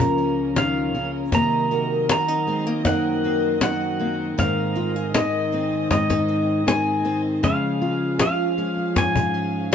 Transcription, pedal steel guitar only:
0.00 0.60 A#5 loud
0.58 1.11 F5 loud
1.35 2.10 A#5 loud
2.12 2.89 A#5 loud
2.87 3.62 F#5 loud
3.63 4.39 F#5 medium
4.40 5.17 F5 medium
5.16 5.90 D#5 medium
5.91 6.70 D#5 medium
6.68 7.21 G#5 medium
7.44 8.20 F5 medium
8.21 8.99 F5 medium
8.98 9.73 G#5 loud

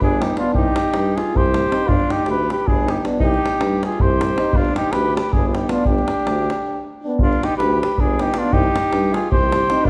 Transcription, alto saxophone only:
0.02 0.23 D4 medium
0.22 0.37 D#4 medium
0.41 0.54 D4 medium
0.57 1.19 D#4 medium
1.18 1.38 F4 medium
1.36 1.90 G4 medium
1.89 2.13 D4 medium
2.11 2.26 D#4 medium
2.26 2.48 G4 medium
2.52 2.69 G4 medium
2.68 2.87 D4 medium
2.86 3.03 D#4 medium
3.20 3.79 D#4 loud
3.87 4.02 F4 medium
4.01 4.58 G4 medium
4.57 4.77 D4 medium
4.78 4.94 D#4 medium
4.92 5.15 G4 medium
5.16 5.34 G4 medium
5.33 5.50 D4 medium
5.49 5.58 F4 medium
5.56 5.72 D#4 medium
5.70 5.86 D4 medium
5.89 6.84 D4 medium
7.22 7.46 D4 medium
7.44 7.56 D#4 medium
7.57 7.79 G4 medium
7.82 8.01 G4 medium
8.00 8.23 D4 medium
8.21 8.38 D#4 medium
8.37 8.54 D4 medium
8.53 9.14 D#4 loud
9.13 9.30 F4 medium
9.30 9.84 G4 medium
9.83 9.89 D4 loud

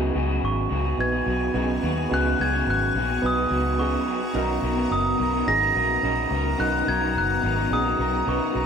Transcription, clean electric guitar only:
0.00 0.14 C#3 medium
0.00 0.12 F#3 medium
0.00 0.13 B3 medium
0.00 0.14 F#4 loud
0.00 0.15 G#4 loud
0.13 0.28 F#3 medium
0.13 0.28 B3 medium
0.13 0.27 F#4 medium
0.17 0.26 G#4 medium
0.27 0.72 C#3 medium
0.27 0.68 F#3 medium
0.27 0.70 B3 medium
0.27 0.71 F#4 medium
0.27 0.70 G#4 medium
0.69 0.84 F#3 medium
0.69 0.85 B3 medium
0.69 0.85 F#4 medium
0.69 0.83 G#4 medium
0.84 1.14 B3 soft
0.84 1.14 F#4 medium
0.84 1.11 G#4 medium
1.12 1.27 B3 medium
1.12 1.27 F#4 medium
1.12 1.27 G#4 medium
1.26 1.53 F#3 medium
1.26 1.54 B3 medium
1.26 1.54 F#4 medium
1.26 1.54 G#4 medium
1.53 1.82 C#3 medium
1.53 1.80 F#3 medium
1.53 1.81 B3 medium
1.53 1.82 F#4 medium
1.53 1.83 G#4 medium
1.81 1.96 F#3 medium
1.81 1.97 B3 medium
1.81 1.96 F#4 medium
1.81 1.95 G#4 medium
1.96 2.11 B3 soft
1.96 2.11 F#4 soft
1.96 2.10 G#4 medium
2.11 2.39 C#3 medium
2.11 2.38 F#3 medium
2.11 2.39 B3 medium
2.11 2.40 F#4 medium
2.11 2.40 G#4 loud
2.39 2.53 F#3 medium
2.39 2.52 B3 medium
2.39 2.52 F#4 medium
2.39 2.51 G#4 medium
2.52 2.96 C#3 medium
2.52 2.93 F#3 medium
2.52 2.95 B3 medium
2.52 2.95 F#4 medium
2.52 2.94 G#4 medium
2.94 3.09 F#3 medium
2.94 3.10 B3 medium
2.94 3.09 F#4 medium
2.94 3.07 G#4 medium
3.08 3.38 B3 soft
3.08 3.37 F#4 medium
3.08 3.34 G#4 medium
3.36 3.51 F#4 medium
3.36 3.50 G#4 medium
3.40 3.50 B3 soft
3.50 3.78 F#3 medium
3.50 3.78 B3 medium
3.50 3.79 F#4 medium
3.50 3.80 G#4 medium
3.78 4.07 C#3 medium
3.78 4.05 F#3 medium
3.78 4.07 B3 medium
3.78 4.08 F#4 medium
3.78 4.08 G#4 medium
4.06 4.21 F#3 medium
4.06 4.22 B3 medium
4.06 4.21 F#4 medium
4.06 4.19 G#4 medium
4.20 4.34 B3 soft
4.20 4.35 F#4 soft
4.20 4.34 G#4 medium
4.33 4.62 B2 loud
4.33 4.62 D#3 medium
4.33 4.61 F#3 medium
4.33 4.62 B3 loud
4.33 4.63 D#4 loud
4.33 4.63 A#4 loud
4.62 4.76 F#3 medium
4.62 4.75 B3 medium
4.62 4.75 D#4 medium
4.62 4.74 A#4 medium
4.75 5.20 B2 medium
4.75 5.19 D#3 medium
4.75 5.16 F#3 medium
4.75 5.18 B3 medium
4.75 5.19 D#4 medium
4.75 5.18 A#4 medium
5.18 5.32 F#3 medium
5.18 5.33 B3 medium
5.18 5.33 D#4 medium
5.22 5.31 A#4 medium
5.33 5.62 F#3 soft
5.33 5.61 B3 soft
5.33 5.60 D#4 medium
5.33 5.58 A#4 medium
5.60 5.73 F#3 soft
5.60 5.74 B3 medium
5.60 5.75 D#4 medium
5.60 5.74 A#4 medium
5.74 6.03 F#3 medium
5.74 6.03 B3 medium
5.74 6.03 D#4 medium
5.74 6.04 A#4 medium
6.02 6.30 B2 medium
6.02 6.31 D#3 medium
6.02 6.29 F#3 medium
6.02 6.30 B3 medium
6.02 6.31 D#4 medium
6.02 6.32 A#4 medium
6.30 6.44 F#3 medium
6.30 6.44 B3 medium
6.30 6.44 D#4 medium
6.34 6.42 A#4 medium
6.43 6.58 F#3 soft
6.43 6.58 B3 soft
6.43 6.58 D#4 soft
6.43 6.58 A#4 medium
6.58 6.86 B2 medium
6.58 6.87 D#3 medium
6.58 6.85 F#3 medium
6.58 6.86 B3 medium
6.58 6.87 D#4 medium
6.58 6.88 A#4 medium
6.86 7.00 F#3 medium
6.86 7.00 B3 medium
6.86 6.99 D#4 medium
6.86 6.99 A#4 medium
7.00 7.44 B2 medium
7.00 7.44 D#3 medium
7.00 7.41 F#3 medium
7.00 7.42 B3 medium
7.00 7.43 D#4 medium
7.00 7.42 A#4 medium
7.42 7.57 F#3 medium
7.42 7.57 B3 medium
7.42 7.56 D#4 medium
7.42 7.55 A#4 medium
7.56 7.86 F#3 medium
7.56 7.85 B3 medium
7.56 7.84 D#4 medium
7.56 7.82 A#4 medium
7.84 7.96 F#3 soft
7.84 7.97 B3 soft
7.84 7.99 D#4 medium
7.84 7.98 A#4 medium
7.98 8.25 F#3 medium
7.98 8.26 B3 medium
7.98 8.26 D#4 medium
7.98 8.27 A#4 medium
8.25 8.54 B2 medium
8.25 8.54 D#3 medium
8.25 8.51 F#3 medium
8.25 8.53 B3 medium
8.25 8.54 D#4 medium
8.25 8.55 A#4 medium
8.52 8.66 F#3 medium
8.52 8.66 B3 medium
8.52 8.66 D#4 medium
8.52 8.66 A#4 medium

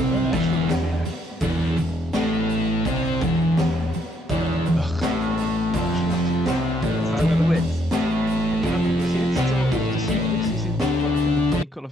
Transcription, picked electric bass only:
0.00 0.30 C2 medium
0.33 0.67 E1 medium
0.69 1.03 E1 medium
1.06 muted picked electric bass stroke soft
1.41 1.75 E1 medium
1.77 2.11 E1 medium
2.14 2.82 A1 medium
2.85 3.19 C2 medium
3.21 3.55 E1 medium
3.58 3.91 E1 medium
3.94 muted picked electric bass stroke soft
4.30 4.64 E1 medium
4.67 5.00 E1 medium
5.02 5.71 A1 loud
5.74 6.43 F1 medium
6.47 6.80 C2 loud
6.82 7.16 A1 loud
7.19 7.52 E1 loud
7.55 7.89 E1 medium
7.91 8.59 A1 loud
8.63 9.31 F1 loud
9.36 9.69 C2 loud
9.72 10.05 A1 medium
10.08 10.41 A1 medium
10.44 10.77 A1 medium
10.80 11.48 D2 medium
11.52 11.63 F2 medium

